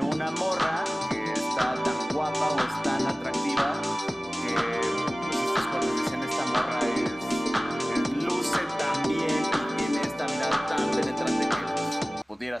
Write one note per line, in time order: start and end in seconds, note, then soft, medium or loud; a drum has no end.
0.00 1.08 A3 medium
0.00 0.12 A#3 medium
0.00 1.08 B3 medium
0.00 1.08 D4 medium
0.00 0.12 D#4 medium
0.00 1.08 E4 medium
0.00 1.09 G4 medium
0.00 0.13 A4 medium
0.00 8.05 G5 medium
0.00 0.13 A5 medium
0.00 mid tom medium
0.12 0.47 A1 medium
0.12 4.08 D4 medium
0.12 8.01 G4 medium
0.12 12.22 D5 medium
0.12 4.04 D5 medium
0.12 4.04 A5 medium
0.12 4.04 B5 medium
0.12 12.22 D6 medium
0.12 kick loud
0.12 tambourine medium
0.27 tambourine soft
0.36 open hi-hat loud
0.51 0.83 A1 medium
0.51 tambourine medium
0.61 kick loud
0.61 clap loud
0.61 tambourine medium
0.61 high conga medium
0.67 4.08 B4 medium
0.76 tambourine soft
0.86 0.98 A1 medium
0.86 open hi-hat medium
1.01 tambourine medium
1.01 low conga medium
1.11 1.33 A3 medium
1.11 1.33 B3 medium
1.11 1.33 D4 medium
1.11 1.33 E4 medium
1.11 1.33 G4 loud
1.11 kick loud
1.11 tambourine medium
1.25 1.34 E2 loud
1.25 tambourine soft
1.25 high conga medium
1.35 1.52 A3 medium
1.35 1.52 B3 medium
1.35 1.52 D4 medium
1.35 1.52 E4 medium
1.35 1.52 G4 medium
1.35 open hi-hat loud
1.51 tambourine medium
1.60 1.96 A1 loud
1.60 1.83 A3 medium
1.60 1.83 B3 medium
1.60 1.83 D4 medium
1.60 1.83 E4 medium
1.60 1.83 G4 medium
1.60 kick loud
1.60 clap loud
1.60 tambourine medium
1.76 tambourine soft
1.76 high conga medium
1.85 2.02 A3 loud
1.85 2.02 B3 medium
1.85 2.02 D4 medium
1.85 2.02 E4 medium
1.85 2.02 G4 loud
1.85 open hi-hat medium
2.00 tambourine medium
2.10 2.46 A1 loud
2.10 kick loud
2.10 tambourine medium
2.25 tambourine soft
2.35 open hi-hat loud
2.49 2.82 A1 medium
2.49 tambourine medium
2.59 kick loud
2.59 clap loud
2.59 tambourine soft
2.59 high conga medium
2.75 tambourine soft
2.84 2.97 A1 medium
2.84 2.97 A3 medium
2.84 2.97 B3 medium
2.84 2.97 D4 medium
2.84 2.97 E4 medium
2.84 2.97 G4 loud
2.84 open hi-hat medium
2.99 3.31 A3 loud
2.99 3.31 B3 medium
2.99 3.31 D4 medium
2.99 3.32 E4 medium
2.99 3.32 G4 loud
2.99 tambourine medium
2.99 low conga medium
3.09 kick loud
3.09 tambourine soft
3.24 3.32 E2 loud
3.24 tambourine soft
3.34 3.50 A3 medium
3.34 3.50 B3 medium
3.34 3.51 D4 medium
3.34 3.51 E4 medium
3.34 3.51 G4 loud
3.34 open hi-hat loud
3.34 high conga medium
3.49 tambourine medium
3.58 3.94 A1 loud
3.58 kick loud
3.58 clap loud
3.58 tambourine soft
3.74 tambourine soft
3.74 high conga medium
3.83 open hi-hat medium
3.99 tambourine medium
4.08 4.44 F1 loud
4.08 8.01 D#4 medium
4.08 8.05 D#4 medium
4.08 8.01 F5 medium
4.08 8.01 C6 medium
4.08 kick loud
4.08 tambourine soft
4.23 tambourine soft
4.33 open hi-hat loud
4.48 4.80 F1 medium
4.48 tambourine medium
4.58 kick loud
4.58 clap loud
4.58 tambourine soft
4.58 high conga medium
4.66 8.05 A#4 medium
4.73 tambourine soft
4.83 4.95 F1 medium
4.83 open hi-hat loud
4.97 tambourine medium
4.97 low conga medium
5.07 5.30 A#3 medium
5.07 5.30 C4 medium
5.07 5.30 D#4 medium
5.07 5.30 F4 medium
5.07 5.30 G4 loud
5.07 kick loud
5.07 tambourine soft
5.22 5.31 C2 loud
5.22 tambourine soft
5.22 high conga medium
5.32 5.49 A#3 medium
5.32 5.49 C4 medium
5.32 5.49 D#4 medium
5.32 5.49 F4 medium
5.32 5.49 G4 medium
5.32 open hi-hat loud
5.47 tambourine medium
5.57 5.93 F1 loud
5.57 5.79 A#3 medium
5.57 5.79 C4 medium
5.57 5.79 D#4 medium
5.57 5.79 F4 medium
5.57 5.79 G4 medium
5.57 kick loud
5.57 clap loud
5.57 tambourine medium
5.72 tambourine soft
5.72 high conga medium
5.82 5.98 A#3 loud
5.82 5.98 C4 medium
5.82 5.98 D#4 medium
5.82 5.98 F4 medium
5.82 5.99 G4 loud
5.82 open hi-hat medium
5.97 tambourine medium
6.07 6.42 F1 loud
6.07 kick loud
6.07 tambourine medium
6.22 tambourine soft
6.31 open hi-hat loud
6.46 6.78 F1 medium
6.46 tambourine medium
6.56 kick loud
6.56 clap loud
6.56 tambourine medium
6.56 high conga medium
6.71 tambourine soft
6.81 6.93 F1 medium
6.81 6.93 A#3 medium
6.81 6.93 C4 medium
6.81 6.94 D#4 medium
6.81 6.94 F4 medium
6.81 6.94 G4 loud
6.81 open hi-hat medium
6.95 7.28 A#3 medium
6.95 7.28 C4 medium
6.95 7.28 D#4 medium
6.95 7.28 F4 medium
6.95 7.28 G4 loud
6.95 tambourine medium
6.95 low conga medium
7.06 kick loud
7.06 tambourine soft
7.21 7.29 C2 loud
7.21 tambourine soft
7.30 7.42 A#3 medium
7.30 7.42 C4 medium
7.30 7.42 D#4 medium
7.30 7.42 F4 medium
7.30 7.42 G4 loud
7.30 open hi-hat loud
7.30 high conga medium
7.45 7.91 A#3 medium
7.45 7.91 C4 medium
7.45 7.91 D#4 medium
7.45 7.91 F4 medium
7.45 7.91 A4 loud
7.45 tambourine medium
7.55 7.91 F1 medium
7.55 kick loud
7.55 clap loud
7.55 tambourine medium
7.71 tambourine soft
7.71 high conga medium
7.80 open hi-hat medium
7.95 9.02 A3 medium
7.95 9.02 B3 medium
7.95 9.02 D4 medium
7.95 9.02 E4 medium
7.95 9.02 G4 medium
7.95 tambourine medium
8.05 8.41 A1 loud
8.05 12.02 D4 medium
8.05 11.98 A4 medium
8.05 11.98 D5 medium
8.05 12.22 G5 medium
8.05 10.01 B5 medium
8.05 kick loud
8.05 closed hi-hat medium
8.05 tambourine medium
8.20 12.02 B4 medium
8.20 tambourine soft
8.30 open hi-hat loud
8.44 8.77 A1 medium
8.44 closed hi-hat soft
8.44 tambourine medium
8.54 kick loud
8.54 clap loud
8.54 closed hi-hat medium
8.54 tambourine medium
8.54 high conga medium
8.69 closed hi-hat soft
8.69 tambourine soft
8.79 8.92 A1 medium
8.79 open hi-hat medium
8.92 12.22 G5 medium
8.92 closed hi-hat medium
8.92 tambourine medium
8.92 low conga medium
9.04 9.26 A3 medium
9.04 9.26 B3 medium
9.04 9.27 D4 medium
9.04 9.27 E4 medium
9.04 9.27 G4 loud
9.04 kick loud
9.04 closed hi-hat medium
9.04 tambourine medium
9.19 9.27 E2 loud
9.19 closed hi-hat soft
9.19 tambourine soft
9.19 high conga medium
9.29 9.45 A3 medium
9.29 9.46 B3 medium
9.29 9.46 D4 medium
9.29 9.46 E4 medium
9.29 9.46 G4 medium
9.29 open hi-hat loud
9.44 closed hi-hat soft
9.44 tambourine medium
9.54 9.89 A1 loud
9.54 9.76 A3 medium
9.54 9.76 B3 medium
9.54 9.76 D4 medium
9.54 9.76 E4 medium
9.54 9.76 G4 medium
9.54 kick loud
9.54 clap loud
9.54 closed hi-hat medium
9.54 tambourine medium
9.69 tambourine soft
9.69 high conga medium
9.78 9.95 A3 medium
9.78 9.95 B3 medium
9.78 9.95 D4 medium
9.78 9.95 E4 medium
9.78 9.95 G4 loud
9.78 open hi-hat medium
9.93 closed hi-hat soft
9.93 tambourine medium
10.03 10.39 A1 loud
10.03 12.00 A5 medium
10.03 kick loud
10.03 closed hi-hat medium
10.03 tambourine medium
10.18 tambourine soft
10.28 open hi-hat medium
10.43 10.75 A1 medium
10.43 closed hi-hat soft
10.43 tambourine medium
10.53 kick loud
10.53 clap loud
10.53 closed hi-hat medium
10.53 tambourine medium
10.53 high conga medium
10.68 closed hi-hat soft
10.68 tambourine soft
10.78 10.90 A1 medium
10.78 10.90 A3 medium
10.78 10.90 B3 medium
10.78 10.90 D4 medium
10.78 10.90 E4 medium
10.78 10.90 G4 loud
10.78 open hi-hat medium
10.92 11.25 A3 loud
10.92 11.25 B3 medium
10.92 11.25 D4 medium
10.92 11.25 E4 medium
10.92 11.25 G4 loud
10.92 closed hi-hat medium
10.92 tambourine medium
10.92 low conga medium
11.02 kick loud
11.02 closed hi-hat medium
11.02 tambourine medium
11.17 11.26 E2 loud
11.17 closed hi-hat soft
11.17 tambourine soft
11.27 11.44 A3 medium
11.27 11.44 B3 medium
11.27 11.44 D4 medium
11.27 11.44 E4 medium
11.27 11.44 G4 loud
11.27 open hi-hat loud
11.27 high conga medium
11.42 closed hi-hat soft
11.42 tambourine medium
11.52 11.88 A1 loud
11.52 kick loud
11.52 clap loud
11.52 closed hi-hat medium
11.52 tambourine medium
11.67 tambourine soft
11.67 high conga medium
11.77 open hi-hat medium
11.92 closed hi-hat soft
11.92 tambourine medium
12.02 12.22 F1 loud
12.02 12.22 D#4 medium
12.02 12.22 F4 medium
12.02 12.22 A#5 medium
12.02 kick loud
12.02 closed hi-hat medium
12.02 tambourine medium
12.17 tambourine soft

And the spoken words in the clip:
una morra que está tan guapa o es tan atractiva que pues estos cuates dicen esta morra es luce tan bien y tiene esta mirada tan penetrante que pues, pudiera